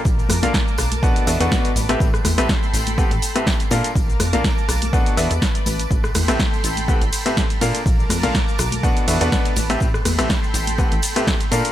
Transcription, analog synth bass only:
X:1
M:4/4
L:1/16
Q:"Swing 16ths" 1/4=123
K:Ador
V:1 name="Analog synth bass" clef=bass
_B,,,2 =F,, B,,, z2 =B,,,3 z E,, E,, z2 A,,,2 | A,,,2 E,, A,,, z2 A,,,3 A,,, z4 _B,, z | _B,,,2 =F,, B,,, z2 =B,,,3 z E,, E,, z2 A,,,2 | A,,,2 E,, A,,, z2 A,,,3 A,,, z4 _B,, z |
_B,,,2 =F,, B,,, z2 =B,,,3 z E,, E,, z2 A,,,2 | A,,,2 E,, A,,, z2 A,,,3 A,,, z4 _B,, z |]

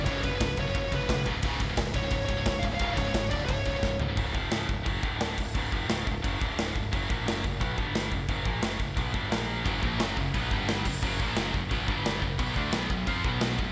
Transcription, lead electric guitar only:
X:1
M:4/4
L:1/8
Q:1/4=175
K:none
V:1 name="Lead electric guitar"
^c B2 c2 B2 z | z3 ^c2 c2 ^e | ^e ^c2 d c3 z | z8 |
z8 | z8 | z8 | z8 |
z8 | z8 |]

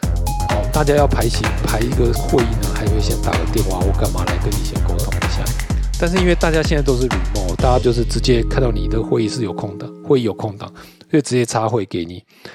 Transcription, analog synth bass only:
X:1
M:4/4
L:1/8
Q:"Swing 16ths" 1/4=127
K:Fm
V:1 name="Analog synth bass" clef=bass
z F,,, z F,,, z F,,, z F,,, | z F,,, z F,,, z F,,, z F,,, | z F,,, z F,,, z F,,, z F,,, | z F,,, z F,,, z F,,, z F,,, |
F,,,6 z2 | z8 |]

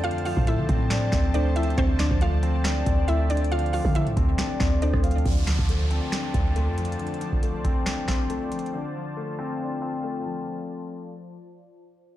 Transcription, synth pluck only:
X:1
M:4/4
L:1/8
Q:1/4=138
K:Dm
V:1 name="Synth pluck"
[Ff] [Ff] [Ee]4 [Dd] [Ee] | [Cc] [Dd] [Ff]4 [Ee] [Dd] | [Ff] [Ff] [Ee]4 [Dd]2 | z8 |
z8 | z8 | z8 |]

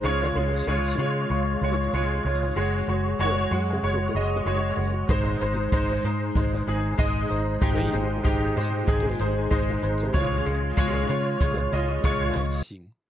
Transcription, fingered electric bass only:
X:1
M:4/4
L:1/8
Q:1/4=95
K:Dblyd
V:1 name="Fingered electric bass" clef=bass
D,, D,, D,, D, D,, D,, D,, D,, | _G,,, G,,, G,,, _G,, G,,, G,,, G,,, G,,, | A,,, A,,, A,,, A,, A,,, A,,, A,,, A,,, | A,,, A,,, A,,, A,, A,,, A,,, A,,, A,,, |
D,, D,, D,, D, D,, D,, D,, D,, |]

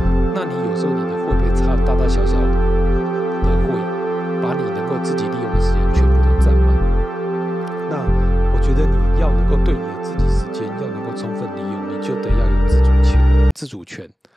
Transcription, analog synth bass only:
X:1
M:4/4
L:1/8
Q:"Swing 16ths" 1/4=71
K:F
V:1 name="Analog synth bass" clef=bass
F,,, z2 F,,,4 z | F,,, z4 F,,, C,, C,, | F,,, z2 F,,,4 z | F,,, z4 F,,, C,, C,, |]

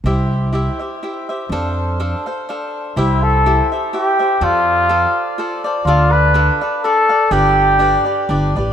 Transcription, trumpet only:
X:1
M:3/4
L:1/8
Q:"Swing" 1/4=124
K:C
V:1 name="Trumpet"
z6 | z6 | E A2 z G2 | F4 z2 |
F B2 z A2 | G4 z2 |]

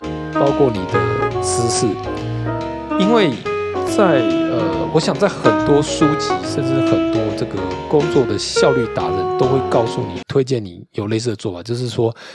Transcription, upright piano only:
X:1
M:3/4
L:1/8
Q:"Swing" 1/4=141
K:C#dor
V:1 name="Upright piano"
[A,DG^B]2 z [G,CFA]2 [G,CFG]- | [G,CFG]2 z [A,DG^B]2 [=B,EAd]- | [B,EAd]2 z3 [G,CFB]- | [G,CFB]2 z [F,B,EA]2 [G,CFB]- |
[G,CFB]2 z [A,DGc]2 [G,CFB]- | [G,CFB]2 z [A,Gcd]2 [G,CFA]- | [G,CFA]2 z4 | z2 [=G,^B,^E=A] [^G,CF^A]2 z |]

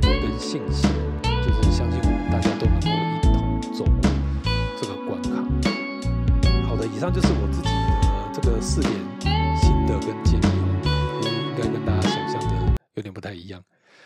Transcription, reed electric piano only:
X:1
M:4/4
L:1/8
Q:"Swing 16ths" 1/4=75
K:A
V:1 name="Reed electric piano"
[A,CDF]3 z [G,B,D=F] [G,B,DE]2 z | [A,B,CE]3 z2 [G,B,CF]2 z | [=G,B,CF]3 z2 [G,B,CF]2 z | [A,CEF]3 z2 [A,CEF]2 z |]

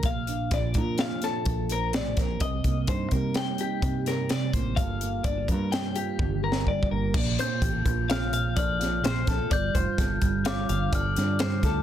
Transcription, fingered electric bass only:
X:1
M:5/4
L:1/16
Q:1/4=127
K:Bb
V:1 name="Fingered electric bass" clef=bass
B,,,4 B,,,2 B,,6 B,,,6 B,,,2 | C,,2 C,,2 G,,2 C,6 C,6 A,,,2 | G,,,4 G,,,2 G,,6 G,,,6 G,,,2 | B,,,2 z2 A,,,2 B,,,6 B,,,6 B,,, z |
G,,,2 F,,, z G,,,2 G,,,4 G,,,2 G,,,2 G,,4 D,,2 |]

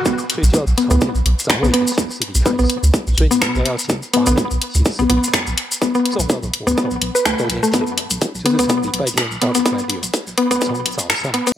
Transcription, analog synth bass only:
X:1
M:4/4
L:1/16
Q:"Swing 16ths" 1/4=125
K:Bm
V:1 name="Analog synth bass" clef=bass
z3 B,,, z B,,, z D,, z B,,, B,,, z2 B,,, z2 | z3 B,,, z B,,, z D,, z B,,, B,,, z2 B,,, z2 | z3 B,,, z B,,, z D,, z B,,, B,,, z2 B,,, z2 | z3 B,,, z B,,, z D,, z B,,, B,,, z D,, z B,,, z |
z3 B,,, z B,,, z D,, z B,,, B,,, z2 B,,, z2 | z3 B,,, z B,,, z D,, z B,,, B,,, z2 B,,, z2 |]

